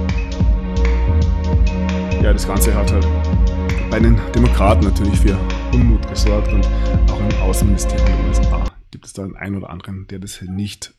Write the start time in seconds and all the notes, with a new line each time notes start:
Already playing: D#2 F#3 C#4 D#4 A#4
0.09 finger snap, kick, closed hi-hat
0.18 A#1, claves
0.32 closed hi-hat
0.40 kick
0.76 A#1, closed hi-hat
0.85 finger snap
1.08 D#2
1.22 kick, closed hi-hat
1.44 closed hi-hat
1.53 kick
1.67 closed hi-hat, claves
1.89 finger snap, closed hi-hat
2.11 C#2, closed hi-hat, claves
2.20 D#1, kick
2.56 A#1, closed hi-hat
2.65 finger snap
2.88 D#2, claves
3.02 closed hi-hat
3.24 closed hi-hat
3.33 kick
3.47 closed hi-hat
3.69 finger snap, kick, closed hi-hat
3.78 A#1, claves
3.92 closed hi-hat
4.01 kick
4.37 A#1, closed hi-hat
4.46 finger snap
4.68 D#2
4.82 kick, closed hi-hat
5.05 closed hi-hat
5.14 kick
5.27 closed hi-hat, claves
5.36 G#1
5.50 finger snap, closed hi-hat
5.59 A#1
5.72 A#1, closed hi-hat, claves
5.81 C#2 G#3 F4 C5, kick
6.18 G#1, closed hi-hat
6.27 finger snap
6.49 G#1, claves
6.63 closed hi-hat
6.86 closed hi-hat
6.94 kick
7.08 closed hi-hat
7.30 finger snap, kick, closed hi-hat
7.39 G#1, claves
7.53 closed hi-hat
7.62 kick
7.98 G#1, closed hi-hat
8.07 finger snap
8.29 G#1
8.43 kick, closed hi-hat